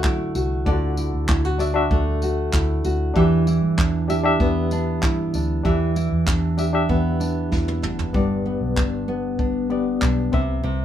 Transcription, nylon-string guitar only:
Already playing: D3 A3 F#4 D5
0.04 E4
0.35 F#4
0.66 D3 D5
0.98 E4
1.29 E4
1.45 F#4
1.59 D5
1.91 A3
2.23 F#4
2.54 E4
2.85 F#4
3.16 E3 G4
3.47 E4
3.78 D4
4.10 G4
4.40 B3
4.72 D4
5.03 E4
5.35 D4
5.65 E3 G4
5.96 E4
6.27 D4
6.58 G4
6.89 B3
7.20 D4
7.52 E4
7.82 D4
8.14 G2
8.46 B3
8.77 D4
9.08 B3
9.39 D4
9.70 B3
10.01 D4
10.33 C3
10.63 C3

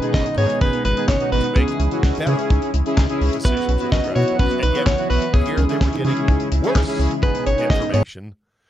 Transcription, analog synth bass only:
0.14 G#1
0.38 G#2
0.61 G#1
0.85 G#1
1.08 G#1
1.32 G#1
1.56 C#2
1.79 C#2
2.03 C#2
2.27 C#3
2.50 C#2
2.74 C#2
2.97 C#2
3.21 C#2
3.45 B1
3.68 B1
3.92 B1
4.16 B2
4.39 B1
4.63 B1
4.86 B1
5.10 B1
5.34 C#2
5.57 C#2
5.81 C#2
6.05 C#3
6.28 C#2
6.52 C#2
6.75 C#2
6.99 C#2
7.23 G#1
7.46 G#1
7.70 G#1
7.94 G#2

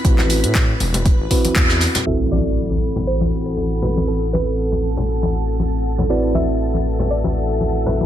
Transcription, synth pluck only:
2.06 E5
2.32 D5
3.07 C5
3.83 B4
4.08 A4
4.33 B4
6.10 D5
6.35 E5
7.11 D5
7.86 B4

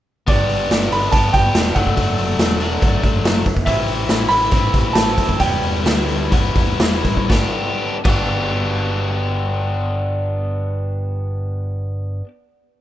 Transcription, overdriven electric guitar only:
0.27 B3 D4 G4
1.12 B3 D4 G4
1.76 F#3 A3 D4
2.60 F#3 A3 D4
3.66 E3 C4 E4
4.52 E3 C4 E4
5.39 G3 B3 E4
6.31 G3 B3 E4
7.29 B3 D4 G4
8.04 B3 D4 G4

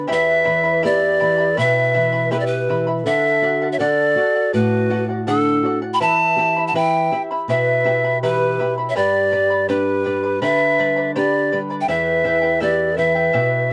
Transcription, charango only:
0.07 E4 G4 E5 G5 B5
0.44 E4 E5 G5 B5
0.64 E4 E5 B5
0.82 E4 G4 E5 G5 B5
1.20 E4 E5 G5 B5
1.38 E4 E5 B5
1.57 E4 G4 E5 G5 B5
1.94 E4 E5 G5 B5
2.13 E4 E5 B5
2.31 E4 G4 E5 G5 B5
2.69 E4 E5 G5 B5
2.87 E4 E5 B5
3.06 A4 D5 F#5
3.42 A4 D5 F#5
3.62 D5 F#5
3.80 A4 D5 F#5
4.17 A4 D5 F#5
4.36 D5 F#5
4.53 A4 D5 F#5
4.90 A4 D5 F#5
5.09 D5 F#5
5.27 A4 D5 F#5
5.64 A4 D5 F#5
5.82 D5 F#5
6.00 E4 B4 E5 G5 B5
6.38 E4 E5 G5 B5
6.57 E4 E5 B5
6.75 E4 B4 E5 G5 B5
7.11 E4 E5 G5 B5
7.31 E4 E5 B5
7.49 E4 B4 E5 G5 B5
7.84 E4 E5 G5 B5
8.04 E4 E5 B5
8.23 E4 B4 E5 G5 B5
8.59 E4 E5 G5 B5
8.78 E4 E5 B5
8.96 G4 B4 D5 G5 B5
9.32 B4 D5 G5 B5
9.50 B4 D5 B5
9.69 G4 B4 D5 G5 B5
10.04 B4 D5 G5 B5
10.24 B4 D5 B5
10.42 G4 B4 D5 G5 B5
10.79 B4 D5 G5 B5
10.96 B4 D5 B5
11.15 G4 B4 D5 G5 B5
11.52 B4 D5 G5 B5
11.70 B4 D5 B5
11.88 E4 G4 B4 E5 G5
12.24 E4 B4 E5 G5
12.42 E4 B4 G5
12.60 E4 G4 B4 E5 G5
12.97 E4 B4 E5 G5
13.15 E4 B4 G5
13.33 E4 G4 B4 E5 G5

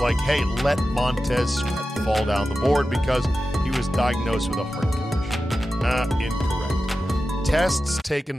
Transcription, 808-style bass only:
0.09 F#1
0.29 C#2
0.38 F#1
0.68 F#2
0.78 F#1
1.37 C#2
1.96 C#2
2.65 C#2
2.85 F2
2.95 F#1
3.25 F#1
3.54 F#1
3.94 C#2
4.23 G#1
4.83 E2
5.02 A2
5.12 A1
5.32 E2
5.52 A1
5.81 A1
6.11 F#1
6.40 F#1
6.60 C#2
6.70 F#1
7.00 F#2
7.10 F#1
7.69 C#2

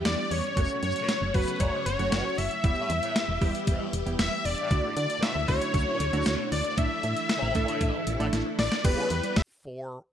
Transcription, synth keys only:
Already playing: G3 B3 E4 G4
0.57 F#3 A3 C#4 F#4
1.34 F#3 A3 C#4 F#4
1.99 F#3 A3 C#4 F#4
2.64 G3 B3 E4 G4
3.41 G3 B3 E4 G4
4.06 G3 B3 E4 G4
4.71 A3 D4 E4 F#4
5.49 A3 D4 E4 F#4
6.13 A3 D4 E4 F#4
6.78 A3 D4 E4 A4
7.55 A3 D4 E4 A4
8.20 A3 D4 E4 A4
8.85 G3 B3 E4 G4

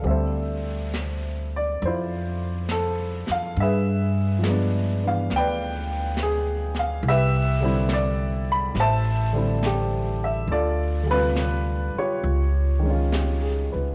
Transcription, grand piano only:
0.02 D3 G3 C4
0.07 A4 C5 E5
1.56 D5
1.85 E4 F4 C5
2.71 A4
3.32 F5
3.60 G#4 B4 E5
4.39 F3 G#3
4.46 B3 D4
5.03 E3 B3 D4
5.07 F5
5.36 B4 D5 G5
6.23 G#4
6.79 F5
7.08 G4 B4 E5
7.60 D3 G3 C4
7.65 E4
7.94 D5
8.52 B5
8.80 C5 E5 A5
9.33 D3 G3 C4
9.38 E4
9.66 G4
10.24 E5
10.51 F4 A4 D5
11.03 D3 G3
11.10 C3 F4 B4
11.98 F4 G4 C#5
12.79 D#3 G#3
12.86 C#4
12.90 F4
13.13 G4
13.43 G#4
13.72 B4

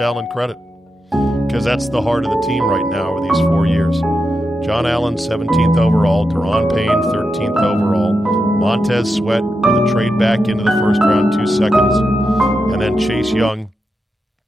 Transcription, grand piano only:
Already playing: F#2 C#4 F#4 A4
1.12 C#2 G#4 G#5
1.33 C#4
1.53 B3
1.72 C#4
1.91 D#4
2.09 C#4
2.25 G#4 A4 A5
2.45 C#4
2.60 E4 B4 B5
2.80 C#4
2.97 G#4
3.14 C#4
3.30 E2 C#5 C#6
3.50 C#4
3.68 B3
3.86 C#4
4.03 D#4 G#4 G#5
4.23 C#4
4.41 G#4
4.59 C#4
4.78 E4
4.96 C#4
5.14 G#4
5.33 C#4
5.48 E2 B4 B5
5.67 B3
5.85 A3
6.02 B3
6.20 C#4
6.37 B3
6.53 G#4 C#5 C#6
6.72 B3
6.87 E4 D#5 D#6
7.07 B3
7.23 G#4
7.42 B3
7.56 G#2 E5 E6
7.76 G#3
7.93 F#3
8.10 G#3
8.25 A3 B4 B5
8.44 G#3
8.61 G#4
8.79 G#3
8.96 E4
9.13 G#3
9.30 G#4
9.48 G#3
9.63 B1 D5 D6
9.83 G#3
9.99 F#3
10.17 G#3
10.35 A3
10.52 G#3
10.67 F#4 F#5 F#6
10.86 G#3
11.01 D4 E5 E6
11.21 G#3
11.39 F#4
11.57 G#3
11.72 C2 D#5 D#6
11.91 A3
12.08 G#3
12.25 A3
12.40 C4 C5 C6
12.60 A3
12.76 F#4
12.93 A3
13.12 D#4
13.30 A3

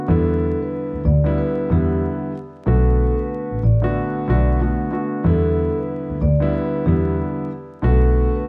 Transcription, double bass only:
0.09 E2
0.93 D2
1.06 D2
1.70 E2
2.67 B1
3.51 A1
3.64 A1
4.28 B1
5.25 E2
6.09 D2
6.22 D2
6.86 E2
7.83 B1

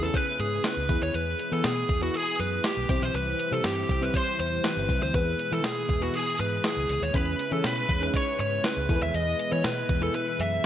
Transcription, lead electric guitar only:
0.03 A4
0.15 B4
0.40 G#4
0.65 B4
1.03 C#5
1.15 B4
1.53 A4
1.65 G#4
2.03 F#4
2.15 G#4
2.40 B4
2.65 G4
3.03 C5
3.15 B4
3.53 A4
3.65 G4
4.03 B4
4.15 C5
4.40 C5
4.65 B4
5.03 C5
5.15 B4
5.53 A4
5.65 G#4
6.03 F#4
6.15 G#4
6.40 B4
6.65 G#4
7.03 C#5
7.15 B4
7.53 A4
7.65 B4
8.03 B4
8.15 C#5
8.40 C#5
8.66 B4
9.03 E5
9.15 D#5
9.53 C#5
9.65 B4
10.03 A4
10.15 B4
10.41 E5

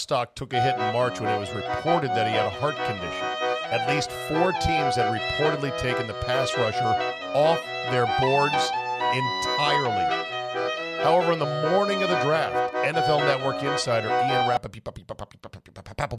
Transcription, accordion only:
0.52 B2
0.77 B3 D#4 F#4 B4
0.98 F#2
1.23 B3 D#4 F#4 B4
1.45 B2
1.67 B3 D#4 F#4 B4
1.86 B3 D#4 F#4 B4
2.06 F#2
2.32 B3 D#4 F#4 B4
2.52 B2
2.77 B3 D#4 F#4 B4
2.97 F#2
3.20 B3 D#4 F#4 B4
3.40 B3 D#4 F#4 B4
3.61 E3
3.85 B3 E4 G4 B4
4.07 B2
4.32 B3 E4 G4 B4
4.54 E3
4.76 B3 E4 G4 B4
4.96 B3 E4 G4 B4
5.16 B2
5.40 B3 E4 G4 B4
5.62 E3
5.88 B3 E4 G4 B4
6.09 B2
6.32 B3 E4 G4 B4
6.52 B3 E4 G4 B4
6.72 B2
6.96 B3 D#4 F#4 B4
7.18 F#2
7.42 B3 D#4 F#4 B4
7.64 B2
7.86 B3 D#4 F#4 B4
8.06 B3 D#4 F#4 B4
8.28 F#2
8.52 B3 D#4 F#4 B4
8.73 B2
8.99 B3 D#4 F#4 B4
9.21 F#2
9.44 B3 D#4 F#4 B4
9.64 B3 D#4 F#4 B4
9.83 E3
10.08 B3 E4 G4 B4
10.28 B2
10.54 B3 E4 G4 B4
10.76 E3
10.98 B3 E4 G4 B4
11.19 B3 E4 G4 B4
11.39 B2
11.63 B3 D#4 F#4 B4
11.84 F#2
12.09 B3 D#4 F#4 B4
12.31 B2
12.53 B3 D#4 F#4 B4
12.72 B3 D#4 F#4 B4
12.94 B2
13.19 B3 D#4 F#4 B4
13.39 F#2
13.65 B3 D#4 F#4 B4
13.85 B2
14.08 B3 D#4 F#4 B4
14.28 B3 D#4 F#4 B4
14.49 F#2

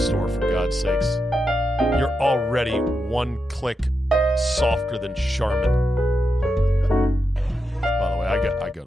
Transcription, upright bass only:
0.08 G1
1.01 A#1
1.94 D2
2.87 C#2
3.64 muted upright bass stroke
3.79 C2
4.57 C#2
4.71 G1
5.17 C2
5.64 B1
6.42 F#2
6.57 F#1
7.50 A#1
8.42 F1

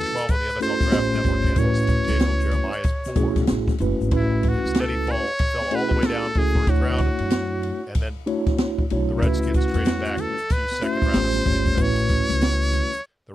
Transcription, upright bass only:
0.93 A1
1.25 G1
1.56 A1
2.09 C#2
3.16 B1
3.49 A1
3.80 F#1
4.01 G#1
4.12 A1
4.64 C#2
6.35 C#2
6.67 D2
7.20 F#2
8.91 B1
9.23 C#2
9.74 E2
11.13 A1
11.46 G1
11.77 A1
12.29 C#2

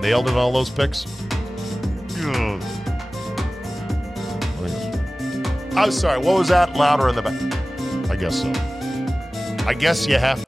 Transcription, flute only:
0.02 E5
2.62 G5
2.88 F5
3.13 C5
3.38 D5
3.64 F5
4.69 E5
4.94 D5
5.72 C5
5.98 D5
6.24 F5
6.75 E5
7.01 D5
7.78 C5
8.04 D5
8.29 F5
8.81 G5
9.07 F5
9.33 E5
9.59 C#5
9.85 C#5

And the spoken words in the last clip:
nailed it on all those picks? Ugh. I guess so. I'm sorry. What was that? Louder in the back. I guess so. I guess you have